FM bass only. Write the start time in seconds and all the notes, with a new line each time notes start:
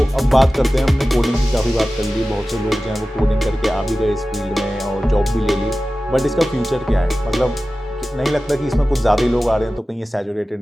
Already playing: F#1
0.18 F#1
0.31 F#1
0.54 F#1
1.00 F#1
1.34 F#1
3.19 F#1
5.03 F#1
6.88 F#1
8.72 F#1